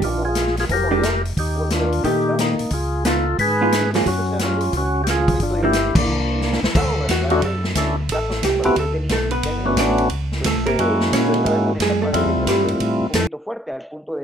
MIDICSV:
0, 0, Header, 1, 5, 480
1, 0, Start_track
1, 0, Tempo, 336323
1, 30, Time_signature, 4, 2, 24, 8
1, 18940, End_track
2, 0, Start_track
2, 0, Title_t, "Hollow-body jazz guitar"
2, 0, Program_c, 0, 26
2, 1300, Note_on_c, 0, 56, 74
2, 1302, Note_on_c, 0, 62, 79
2, 1312, Note_on_c, 0, 67, 83
2, 1456, Note_off_c, 0, 56, 0
2, 1457, Note_off_c, 0, 62, 0
2, 1462, Note_off_c, 0, 67, 0
2, 2910, Note_on_c, 0, 51, 56
2, 2927, Note_on_c, 0, 57, 52
2, 2933, Note_on_c, 0, 67, 66
2, 3637, Note_off_c, 0, 51, 0
2, 3645, Note_off_c, 0, 57, 0
2, 3648, Note_off_c, 0, 67, 0
2, 4355, Note_on_c, 0, 59, 63
2, 4366, Note_on_c, 0, 63, 59
2, 4374, Note_on_c, 0, 65, 56
2, 4630, Note_off_c, 0, 59, 0
2, 4636, Note_off_c, 0, 63, 0
2, 4640, Note_off_c, 0, 65, 0
2, 5155, Note_on_c, 0, 59, 67
2, 5166, Note_on_c, 0, 63, 72
2, 5168, Note_on_c, 0, 65, 74
2, 5305, Note_off_c, 0, 59, 0
2, 5310, Note_off_c, 0, 63, 0
2, 5311, Note_off_c, 0, 65, 0
2, 5637, Note_on_c, 0, 54, 70
2, 5640, Note_on_c, 0, 58, 77
2, 5646, Note_on_c, 0, 68, 72
2, 5649, Note_on_c, 0, 65, 76
2, 5786, Note_off_c, 0, 54, 0
2, 5788, Note_off_c, 0, 58, 0
2, 5791, Note_off_c, 0, 68, 0
2, 5792, Note_off_c, 0, 65, 0
2, 8030, Note_on_c, 0, 53, 64
2, 8043, Note_on_c, 0, 58, 67
2, 8054, Note_on_c, 0, 62, 65
2, 8184, Note_off_c, 0, 53, 0
2, 8190, Note_off_c, 0, 58, 0
2, 8196, Note_off_c, 0, 62, 0
2, 9660, Note_on_c, 0, 69, 55
2, 10096, Note_off_c, 0, 69, 0
2, 10148, Note_on_c, 0, 66, 79
2, 10422, Note_off_c, 0, 66, 0
2, 10439, Note_on_c, 0, 66, 81
2, 10620, Note_off_c, 0, 66, 0
2, 10620, Note_on_c, 0, 69, 65
2, 10906, Note_off_c, 0, 69, 0
2, 11592, Note_on_c, 0, 69, 71
2, 12022, Note_off_c, 0, 69, 0
2, 12056, Note_on_c, 0, 67, 77
2, 12338, Note_off_c, 0, 67, 0
2, 12355, Note_on_c, 0, 67, 82
2, 12519, Note_off_c, 0, 67, 0
2, 12551, Note_on_c, 0, 69, 79
2, 12724, Note_off_c, 0, 69, 0
2, 13024, Note_on_c, 0, 69, 76
2, 13036, Note_on_c, 0, 57, 51
2, 13295, Note_on_c, 0, 71, 90
2, 13297, Note_off_c, 0, 69, 0
2, 13302, Note_on_c, 0, 59, 68
2, 13314, Note_off_c, 0, 57, 0
2, 13906, Note_off_c, 0, 71, 0
2, 13911, Note_off_c, 0, 59, 0
2, 13977, Note_on_c, 0, 74, 107
2, 13985, Note_on_c, 0, 62, 84
2, 14263, Note_off_c, 0, 74, 0
2, 14268, Note_off_c, 0, 62, 0
2, 14932, Note_on_c, 0, 69, 62
2, 14946, Note_on_c, 0, 57, 56
2, 15221, Note_off_c, 0, 69, 0
2, 15222, Note_on_c, 0, 70, 87
2, 15228, Note_off_c, 0, 57, 0
2, 15234, Note_on_c, 0, 58, 71
2, 15830, Note_off_c, 0, 70, 0
2, 15836, Note_off_c, 0, 58, 0
2, 15891, Note_on_c, 0, 73, 95
2, 15900, Note_on_c, 0, 61, 72
2, 16179, Note_off_c, 0, 73, 0
2, 16184, Note_off_c, 0, 61, 0
2, 16872, Note_on_c, 0, 68, 70
2, 16889, Note_on_c, 0, 56, 49
2, 17147, Note_off_c, 0, 56, 0
2, 17150, Note_off_c, 0, 68, 0
2, 17153, Note_on_c, 0, 57, 72
2, 17156, Note_on_c, 0, 69, 82
2, 17753, Note_off_c, 0, 69, 0
2, 17755, Note_off_c, 0, 57, 0
2, 17821, Note_on_c, 0, 67, 81
2, 17829, Note_on_c, 0, 55, 62
2, 17996, Note_off_c, 0, 67, 0
2, 18001, Note_off_c, 0, 55, 0
2, 18773, Note_on_c, 0, 69, 85
2, 18781, Note_on_c, 0, 57, 60
2, 18940, Note_off_c, 0, 57, 0
2, 18940, Note_off_c, 0, 69, 0
2, 18940, End_track
3, 0, Start_track
3, 0, Title_t, "Tonewheel organ"
3, 0, Program_c, 1, 16
3, 56, Note_on_c, 1, 65, 71
3, 71, Note_on_c, 1, 62, 57
3, 329, Note_off_c, 1, 65, 0
3, 336, Note_off_c, 1, 62, 0
3, 355, Note_on_c, 1, 68, 98
3, 358, Note_on_c, 1, 65, 72
3, 793, Note_off_c, 1, 68, 0
3, 795, Note_off_c, 1, 65, 0
3, 855, Note_on_c, 1, 68, 90
3, 864, Note_on_c, 1, 65, 65
3, 925, Note_off_c, 1, 68, 0
3, 932, Note_off_c, 1, 65, 0
3, 1024, Note_on_c, 1, 70, 99
3, 1047, Note_on_c, 1, 67, 73
3, 1740, Note_off_c, 1, 70, 0
3, 1752, Note_off_c, 1, 67, 0
3, 1983, Note_on_c, 1, 67, 74
3, 1994, Note_on_c, 1, 63, 54
3, 2421, Note_off_c, 1, 63, 0
3, 2462, Note_off_c, 1, 67, 0
3, 2472, Note_on_c, 1, 65, 82
3, 2480, Note_on_c, 1, 62, 61
3, 2900, Note_off_c, 1, 65, 0
3, 2905, Note_off_c, 1, 62, 0
3, 2918, Note_on_c, 1, 67, 84
3, 2926, Note_on_c, 1, 63, 68
3, 3367, Note_off_c, 1, 63, 0
3, 3411, Note_off_c, 1, 67, 0
3, 3432, Note_on_c, 1, 63, 95
3, 3437, Note_on_c, 1, 58, 65
3, 3864, Note_off_c, 1, 58, 0
3, 3896, Note_on_c, 1, 68, 73
3, 3902, Note_on_c, 1, 65, 56
3, 3907, Note_off_c, 1, 63, 0
3, 4336, Note_off_c, 1, 65, 0
3, 4379, Note_off_c, 1, 68, 0
3, 4384, Note_on_c, 1, 65, 82
3, 4386, Note_on_c, 1, 69, 96
3, 4817, Note_off_c, 1, 65, 0
3, 4818, Note_off_c, 1, 69, 0
3, 4846, Note_on_c, 1, 71, 103
3, 4865, Note_on_c, 1, 68, 83
3, 5572, Note_off_c, 1, 71, 0
3, 5582, Note_off_c, 1, 68, 0
3, 5816, Note_on_c, 1, 66, 78
3, 5818, Note_on_c, 1, 61, 73
3, 6255, Note_off_c, 1, 61, 0
3, 6300, Note_off_c, 1, 66, 0
3, 6323, Note_on_c, 1, 65, 94
3, 6329, Note_on_c, 1, 61, 70
3, 6751, Note_off_c, 1, 61, 0
3, 6794, Note_off_c, 1, 65, 0
3, 6808, Note_on_c, 1, 66, 91
3, 6814, Note_on_c, 1, 61, 73
3, 7164, Note_off_c, 1, 66, 0
3, 7167, Note_off_c, 1, 61, 0
3, 7192, Note_on_c, 1, 67, 69
3, 7250, Note_off_c, 1, 67, 0
3, 7275, Note_on_c, 1, 65, 74
3, 7289, Note_on_c, 1, 68, 97
3, 7704, Note_off_c, 1, 65, 0
3, 7741, Note_on_c, 1, 62, 60
3, 7751, Note_on_c, 1, 65, 70
3, 7757, Note_off_c, 1, 68, 0
3, 8014, Note_off_c, 1, 62, 0
3, 8020, Note_off_c, 1, 65, 0
3, 8058, Note_on_c, 1, 64, 75
3, 8059, Note_on_c, 1, 67, 111
3, 8489, Note_off_c, 1, 64, 0
3, 8489, Note_off_c, 1, 67, 0
3, 8528, Note_on_c, 1, 58, 60
3, 8540, Note_on_c, 1, 62, 91
3, 9419, Note_off_c, 1, 58, 0
3, 9425, Note_off_c, 1, 62, 0
3, 10423, Note_on_c, 1, 57, 62
3, 10428, Note_on_c, 1, 61, 58
3, 10432, Note_on_c, 1, 64, 60
3, 10433, Note_on_c, 1, 62, 60
3, 10435, Note_on_c, 1, 66, 74
3, 10580, Note_off_c, 1, 57, 0
3, 10583, Note_off_c, 1, 61, 0
3, 10585, Note_off_c, 1, 64, 0
3, 10586, Note_off_c, 1, 62, 0
3, 10587, Note_off_c, 1, 66, 0
3, 11078, Note_on_c, 1, 57, 59
3, 11091, Note_on_c, 1, 61, 53
3, 11097, Note_on_c, 1, 62, 51
3, 11099, Note_on_c, 1, 64, 58
3, 11103, Note_on_c, 1, 69, 66
3, 11353, Note_off_c, 1, 57, 0
3, 11360, Note_off_c, 1, 61, 0
3, 11363, Note_off_c, 1, 62, 0
3, 11364, Note_off_c, 1, 64, 0
3, 11366, Note_off_c, 1, 69, 0
3, 12337, Note_on_c, 1, 57, 69
3, 12346, Note_on_c, 1, 59, 53
3, 12346, Note_on_c, 1, 60, 64
3, 12350, Note_on_c, 1, 66, 65
3, 12353, Note_on_c, 1, 64, 62
3, 12497, Note_off_c, 1, 57, 0
3, 12502, Note_off_c, 1, 59, 0
3, 12502, Note_off_c, 1, 60, 0
3, 12504, Note_off_c, 1, 66, 0
3, 12505, Note_off_c, 1, 64, 0
3, 13775, Note_on_c, 1, 57, 77
3, 13782, Note_on_c, 1, 59, 74
3, 13783, Note_on_c, 1, 61, 67
3, 13787, Note_on_c, 1, 62, 66
3, 13793, Note_on_c, 1, 66, 82
3, 14398, Note_off_c, 1, 57, 0
3, 14401, Note_off_c, 1, 59, 0
3, 14401, Note_off_c, 1, 61, 0
3, 14404, Note_off_c, 1, 62, 0
3, 14407, Note_off_c, 1, 66, 0
3, 15391, Note_on_c, 1, 56, 65
3, 15392, Note_on_c, 1, 58, 58
3, 15404, Note_on_c, 1, 61, 61
3, 15415, Note_on_c, 1, 64, 55
3, 15419, Note_on_c, 1, 66, 73
3, 16727, Note_off_c, 1, 56, 0
3, 16728, Note_off_c, 1, 58, 0
3, 16734, Note_off_c, 1, 61, 0
3, 16739, Note_off_c, 1, 64, 0
3, 16741, Note_off_c, 1, 66, 0
3, 17306, Note_on_c, 1, 55, 65
3, 17316, Note_on_c, 1, 57, 55
3, 17319, Note_on_c, 1, 60, 64
3, 17322, Note_on_c, 1, 64, 60
3, 17327, Note_on_c, 1, 65, 71
3, 18644, Note_off_c, 1, 55, 0
3, 18649, Note_off_c, 1, 57, 0
3, 18651, Note_off_c, 1, 60, 0
3, 18652, Note_off_c, 1, 64, 0
3, 18654, Note_off_c, 1, 65, 0
3, 18940, End_track
4, 0, Start_track
4, 0, Title_t, "Tonewheel organ"
4, 0, Program_c, 2, 16
4, 28, Note_on_c, 2, 34, 76
4, 942, Note_off_c, 2, 34, 0
4, 986, Note_on_c, 2, 29, 83
4, 1902, Note_off_c, 2, 29, 0
4, 1944, Note_on_c, 2, 39, 73
4, 2861, Note_off_c, 2, 39, 0
4, 2912, Note_on_c, 2, 46, 80
4, 3644, Note_off_c, 2, 46, 0
4, 3709, Note_on_c, 2, 46, 34
4, 3794, Note_off_c, 2, 46, 0
4, 3868, Note_on_c, 2, 37, 80
4, 4784, Note_off_c, 2, 37, 0
4, 4827, Note_on_c, 2, 44, 83
4, 5743, Note_off_c, 2, 44, 0
4, 5785, Note_on_c, 2, 42, 81
4, 6703, Note_off_c, 2, 42, 0
4, 6743, Note_on_c, 2, 37, 83
4, 7662, Note_off_c, 2, 37, 0
4, 7697, Note_on_c, 2, 31, 86
4, 8438, Note_off_c, 2, 31, 0
4, 8491, Note_on_c, 2, 34, 75
4, 8659, Note_off_c, 2, 34, 0
4, 8668, Note_on_c, 2, 36, 85
4, 9404, Note_off_c, 2, 36, 0
4, 9451, Note_on_c, 2, 36, 37
4, 9541, Note_off_c, 2, 36, 0
4, 9637, Note_on_c, 2, 38, 75
4, 10103, Note_off_c, 2, 38, 0
4, 10116, Note_on_c, 2, 40, 74
4, 10583, Note_off_c, 2, 40, 0
4, 10591, Note_on_c, 2, 42, 83
4, 11060, Note_off_c, 2, 42, 0
4, 11066, Note_on_c, 2, 38, 76
4, 11537, Note_off_c, 2, 38, 0
4, 11547, Note_on_c, 2, 33, 73
4, 12018, Note_off_c, 2, 33, 0
4, 12021, Note_on_c, 2, 36, 79
4, 12313, Note_off_c, 2, 36, 0
4, 12335, Note_on_c, 2, 36, 38
4, 12424, Note_off_c, 2, 36, 0
4, 12509, Note_on_c, 2, 38, 73
4, 12979, Note_off_c, 2, 38, 0
4, 12980, Note_on_c, 2, 35, 79
4, 13454, Note_off_c, 2, 35, 0
4, 13465, Note_on_c, 2, 31, 65
4, 13933, Note_on_c, 2, 33, 92
4, 13936, Note_off_c, 2, 31, 0
4, 14410, Note_off_c, 2, 33, 0
4, 14415, Note_on_c, 2, 37, 77
4, 14890, Note_off_c, 2, 37, 0
4, 14903, Note_on_c, 2, 38, 77
4, 15064, Note_off_c, 2, 38, 0
4, 15069, Note_on_c, 2, 35, 54
4, 15230, Note_on_c, 2, 31, 65
4, 15232, Note_off_c, 2, 35, 0
4, 15381, Note_off_c, 2, 31, 0
4, 15381, Note_on_c, 2, 42, 68
4, 15853, Note_off_c, 2, 42, 0
4, 15870, Note_on_c, 2, 46, 86
4, 16337, Note_off_c, 2, 46, 0
4, 16342, Note_on_c, 2, 44, 80
4, 16813, Note_off_c, 2, 44, 0
4, 16831, Note_on_c, 2, 42, 77
4, 17297, Note_off_c, 2, 42, 0
4, 17316, Note_on_c, 2, 41, 65
4, 17470, Note_off_c, 2, 41, 0
4, 17484, Note_on_c, 2, 40, 54
4, 17636, Note_on_c, 2, 36, 62
4, 17639, Note_off_c, 2, 40, 0
4, 17783, Note_off_c, 2, 36, 0
4, 17792, Note_on_c, 2, 43, 82
4, 18077, Note_off_c, 2, 43, 0
4, 18102, Note_on_c, 2, 43, 40
4, 18188, Note_off_c, 2, 43, 0
4, 18269, Note_on_c, 2, 45, 85
4, 18553, Note_off_c, 2, 45, 0
4, 18571, Note_on_c, 2, 45, 36
4, 18659, Note_off_c, 2, 45, 0
4, 18745, Note_on_c, 2, 41, 80
4, 18940, Note_off_c, 2, 41, 0
4, 18940, End_track
5, 0, Start_track
5, 0, Title_t, "Drums"
5, 26, Note_on_c, 9, 46, 47
5, 28, Note_on_c, 9, 36, 36
5, 169, Note_off_c, 9, 46, 0
5, 171, Note_off_c, 9, 36, 0
5, 502, Note_on_c, 9, 42, 55
5, 505, Note_on_c, 9, 38, 57
5, 644, Note_off_c, 9, 42, 0
5, 647, Note_off_c, 9, 38, 0
5, 673, Note_on_c, 9, 38, 26
5, 816, Note_off_c, 9, 38, 0
5, 816, Note_on_c, 9, 46, 36
5, 826, Note_on_c, 9, 38, 37
5, 959, Note_off_c, 9, 46, 0
5, 969, Note_off_c, 9, 38, 0
5, 987, Note_on_c, 9, 46, 43
5, 990, Note_on_c, 9, 36, 30
5, 1130, Note_off_c, 9, 46, 0
5, 1133, Note_off_c, 9, 36, 0
5, 1474, Note_on_c, 9, 42, 51
5, 1477, Note_on_c, 9, 38, 60
5, 1617, Note_off_c, 9, 42, 0
5, 1620, Note_off_c, 9, 38, 0
5, 1788, Note_on_c, 9, 46, 36
5, 1931, Note_off_c, 9, 46, 0
5, 1955, Note_on_c, 9, 36, 36
5, 1957, Note_on_c, 9, 46, 50
5, 2097, Note_off_c, 9, 36, 0
5, 2100, Note_off_c, 9, 46, 0
5, 2431, Note_on_c, 9, 42, 48
5, 2434, Note_on_c, 9, 38, 60
5, 2574, Note_off_c, 9, 42, 0
5, 2577, Note_off_c, 9, 38, 0
5, 2746, Note_on_c, 9, 46, 35
5, 2889, Note_off_c, 9, 46, 0
5, 2916, Note_on_c, 9, 36, 28
5, 2916, Note_on_c, 9, 46, 42
5, 3058, Note_off_c, 9, 36, 0
5, 3058, Note_off_c, 9, 46, 0
5, 3405, Note_on_c, 9, 42, 49
5, 3408, Note_on_c, 9, 38, 64
5, 3548, Note_off_c, 9, 42, 0
5, 3550, Note_off_c, 9, 38, 0
5, 3696, Note_on_c, 9, 46, 35
5, 3839, Note_off_c, 9, 46, 0
5, 3860, Note_on_c, 9, 46, 49
5, 3870, Note_on_c, 9, 36, 37
5, 4003, Note_off_c, 9, 46, 0
5, 4012, Note_off_c, 9, 36, 0
5, 4350, Note_on_c, 9, 42, 50
5, 4353, Note_on_c, 9, 38, 65
5, 4493, Note_off_c, 9, 42, 0
5, 4496, Note_off_c, 9, 38, 0
5, 4834, Note_on_c, 9, 36, 26
5, 4836, Note_on_c, 9, 46, 42
5, 4977, Note_off_c, 9, 36, 0
5, 4979, Note_off_c, 9, 46, 0
5, 5313, Note_on_c, 9, 42, 54
5, 5316, Note_on_c, 9, 38, 72
5, 5456, Note_off_c, 9, 42, 0
5, 5459, Note_off_c, 9, 38, 0
5, 5620, Note_on_c, 9, 46, 37
5, 5623, Note_on_c, 9, 38, 55
5, 5763, Note_off_c, 9, 46, 0
5, 5766, Note_off_c, 9, 38, 0
5, 5797, Note_on_c, 9, 36, 32
5, 5797, Note_on_c, 9, 46, 53
5, 5939, Note_off_c, 9, 36, 0
5, 5940, Note_off_c, 9, 46, 0
5, 6270, Note_on_c, 9, 42, 48
5, 6272, Note_on_c, 9, 38, 62
5, 6412, Note_off_c, 9, 42, 0
5, 6415, Note_off_c, 9, 38, 0
5, 6573, Note_on_c, 9, 46, 36
5, 6716, Note_off_c, 9, 46, 0
5, 6748, Note_on_c, 9, 46, 39
5, 6752, Note_on_c, 9, 36, 31
5, 6891, Note_off_c, 9, 46, 0
5, 6895, Note_off_c, 9, 36, 0
5, 7231, Note_on_c, 9, 42, 55
5, 7233, Note_on_c, 9, 38, 61
5, 7373, Note_off_c, 9, 42, 0
5, 7376, Note_off_c, 9, 38, 0
5, 7536, Note_on_c, 9, 36, 60
5, 7536, Note_on_c, 9, 46, 38
5, 7678, Note_off_c, 9, 46, 0
5, 7679, Note_off_c, 9, 36, 0
5, 7702, Note_on_c, 9, 46, 47
5, 7707, Note_on_c, 9, 36, 34
5, 7845, Note_off_c, 9, 46, 0
5, 7849, Note_off_c, 9, 36, 0
5, 8180, Note_on_c, 9, 42, 50
5, 8183, Note_on_c, 9, 38, 59
5, 8323, Note_off_c, 9, 42, 0
5, 8326, Note_off_c, 9, 38, 0
5, 8496, Note_on_c, 9, 36, 84
5, 8499, Note_on_c, 9, 49, 73
5, 8639, Note_off_c, 9, 36, 0
5, 8642, Note_off_c, 9, 49, 0
5, 9152, Note_on_c, 9, 38, 47
5, 9294, Note_off_c, 9, 38, 0
5, 9313, Note_on_c, 9, 38, 58
5, 9456, Note_off_c, 9, 38, 0
5, 9474, Note_on_c, 9, 38, 82
5, 9617, Note_off_c, 9, 38, 0
5, 9635, Note_on_c, 9, 36, 75
5, 9637, Note_on_c, 9, 49, 74
5, 9777, Note_off_c, 9, 36, 0
5, 9780, Note_off_c, 9, 49, 0
5, 10113, Note_on_c, 9, 44, 48
5, 10113, Note_on_c, 9, 51, 65
5, 10115, Note_on_c, 9, 36, 21
5, 10116, Note_on_c, 9, 38, 67
5, 10256, Note_off_c, 9, 44, 0
5, 10256, Note_off_c, 9, 51, 0
5, 10258, Note_off_c, 9, 36, 0
5, 10258, Note_off_c, 9, 38, 0
5, 10419, Note_on_c, 9, 51, 38
5, 10561, Note_off_c, 9, 51, 0
5, 10589, Note_on_c, 9, 51, 49
5, 10594, Note_on_c, 9, 36, 23
5, 10731, Note_off_c, 9, 51, 0
5, 10736, Note_off_c, 9, 36, 0
5, 10903, Note_on_c, 9, 38, 50
5, 11045, Note_off_c, 9, 38, 0
5, 11066, Note_on_c, 9, 44, 58
5, 11066, Note_on_c, 9, 51, 57
5, 11069, Note_on_c, 9, 38, 63
5, 11072, Note_on_c, 9, 36, 23
5, 11209, Note_off_c, 9, 44, 0
5, 11209, Note_off_c, 9, 51, 0
5, 11211, Note_off_c, 9, 38, 0
5, 11215, Note_off_c, 9, 36, 0
5, 11546, Note_on_c, 9, 51, 64
5, 11550, Note_on_c, 9, 36, 25
5, 11689, Note_off_c, 9, 51, 0
5, 11693, Note_off_c, 9, 36, 0
5, 11852, Note_on_c, 9, 38, 41
5, 11994, Note_off_c, 9, 38, 0
5, 12029, Note_on_c, 9, 44, 50
5, 12029, Note_on_c, 9, 51, 62
5, 12031, Note_on_c, 9, 36, 26
5, 12032, Note_on_c, 9, 38, 60
5, 12172, Note_off_c, 9, 44, 0
5, 12172, Note_off_c, 9, 51, 0
5, 12174, Note_off_c, 9, 36, 0
5, 12175, Note_off_c, 9, 38, 0
5, 12324, Note_on_c, 9, 51, 41
5, 12467, Note_off_c, 9, 51, 0
5, 12503, Note_on_c, 9, 51, 51
5, 12508, Note_on_c, 9, 36, 17
5, 12645, Note_off_c, 9, 51, 0
5, 12651, Note_off_c, 9, 36, 0
5, 12978, Note_on_c, 9, 44, 49
5, 12978, Note_on_c, 9, 51, 57
5, 12981, Note_on_c, 9, 38, 66
5, 12985, Note_on_c, 9, 36, 17
5, 13121, Note_off_c, 9, 44, 0
5, 13121, Note_off_c, 9, 51, 0
5, 13123, Note_off_c, 9, 38, 0
5, 13127, Note_off_c, 9, 36, 0
5, 13282, Note_on_c, 9, 51, 41
5, 13425, Note_off_c, 9, 51, 0
5, 13461, Note_on_c, 9, 51, 66
5, 13465, Note_on_c, 9, 36, 21
5, 13604, Note_off_c, 9, 51, 0
5, 13608, Note_off_c, 9, 36, 0
5, 13941, Note_on_c, 9, 44, 53
5, 13941, Note_on_c, 9, 51, 63
5, 13944, Note_on_c, 9, 36, 17
5, 13944, Note_on_c, 9, 38, 60
5, 14084, Note_off_c, 9, 44, 0
5, 14084, Note_off_c, 9, 51, 0
5, 14086, Note_off_c, 9, 36, 0
5, 14087, Note_off_c, 9, 38, 0
5, 14246, Note_on_c, 9, 51, 40
5, 14389, Note_off_c, 9, 51, 0
5, 14408, Note_on_c, 9, 51, 53
5, 14419, Note_on_c, 9, 36, 16
5, 14551, Note_off_c, 9, 51, 0
5, 14562, Note_off_c, 9, 36, 0
5, 14725, Note_on_c, 9, 38, 35
5, 14868, Note_off_c, 9, 38, 0
5, 14903, Note_on_c, 9, 44, 51
5, 14903, Note_on_c, 9, 51, 72
5, 14906, Note_on_c, 9, 36, 17
5, 14906, Note_on_c, 9, 38, 66
5, 15046, Note_off_c, 9, 44, 0
5, 15046, Note_off_c, 9, 51, 0
5, 15048, Note_off_c, 9, 36, 0
5, 15049, Note_off_c, 9, 38, 0
5, 15219, Note_on_c, 9, 51, 39
5, 15362, Note_off_c, 9, 51, 0
5, 15389, Note_on_c, 9, 36, 19
5, 15396, Note_on_c, 9, 51, 57
5, 15532, Note_off_c, 9, 36, 0
5, 15539, Note_off_c, 9, 51, 0
5, 15704, Note_on_c, 9, 38, 54
5, 15847, Note_off_c, 9, 38, 0
5, 15873, Note_on_c, 9, 36, 21
5, 15883, Note_on_c, 9, 44, 52
5, 15883, Note_on_c, 9, 51, 68
5, 15886, Note_on_c, 9, 38, 65
5, 16016, Note_off_c, 9, 36, 0
5, 16026, Note_off_c, 9, 44, 0
5, 16026, Note_off_c, 9, 51, 0
5, 16029, Note_off_c, 9, 38, 0
5, 16181, Note_on_c, 9, 51, 40
5, 16324, Note_off_c, 9, 51, 0
5, 16353, Note_on_c, 9, 36, 24
5, 16357, Note_on_c, 9, 51, 52
5, 16495, Note_off_c, 9, 36, 0
5, 16500, Note_off_c, 9, 51, 0
5, 16835, Note_on_c, 9, 36, 19
5, 16840, Note_on_c, 9, 44, 55
5, 16840, Note_on_c, 9, 51, 65
5, 16843, Note_on_c, 9, 38, 62
5, 16978, Note_off_c, 9, 36, 0
5, 16983, Note_off_c, 9, 44, 0
5, 16983, Note_off_c, 9, 51, 0
5, 16986, Note_off_c, 9, 38, 0
5, 17318, Note_on_c, 9, 36, 28
5, 17326, Note_on_c, 9, 51, 62
5, 17461, Note_off_c, 9, 36, 0
5, 17468, Note_off_c, 9, 51, 0
5, 17793, Note_on_c, 9, 36, 23
5, 17798, Note_on_c, 9, 44, 49
5, 17798, Note_on_c, 9, 51, 65
5, 17800, Note_on_c, 9, 38, 62
5, 17936, Note_off_c, 9, 36, 0
5, 17940, Note_off_c, 9, 44, 0
5, 17940, Note_off_c, 9, 51, 0
5, 17943, Note_off_c, 9, 38, 0
5, 18103, Note_on_c, 9, 51, 41
5, 18245, Note_off_c, 9, 51, 0
5, 18271, Note_on_c, 9, 51, 53
5, 18272, Note_on_c, 9, 36, 17
5, 18413, Note_off_c, 9, 51, 0
5, 18414, Note_off_c, 9, 36, 0
5, 18746, Note_on_c, 9, 36, 19
5, 18746, Note_on_c, 9, 44, 61
5, 18746, Note_on_c, 9, 51, 66
5, 18749, Note_on_c, 9, 38, 71
5, 18889, Note_off_c, 9, 36, 0
5, 18889, Note_off_c, 9, 44, 0
5, 18889, Note_off_c, 9, 51, 0
5, 18892, Note_off_c, 9, 38, 0
5, 18940, End_track
0, 0, End_of_file